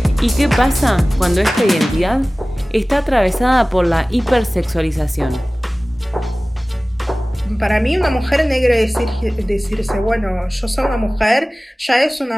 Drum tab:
CC |----------------|x---------------|----------------|----------------|
RD |--x---x---x---x-|----------------|----------------|----------------|
HH |xxoxxxoxxxoxxxox|----------------|----------------|----------------|
SH |xxxxxxxxxxxxxxxx|----------------|----------------|----------------|
CP |----x-------x---|----x-------x---|----x-------xx--|----x-------x---|
SD |-------------ooo|----------------|----------------|----------------|
BD |o---o---o-------|----------------|----------------|----------------|

CC |----------------|----------------|
RD |----------------|----------------|
HH |----------------|----------------|
SH |----------------|----------------|
CP |----x-------xx--|----x-------x---|
SD |----------------|----------------|
BD |----------------|----------------|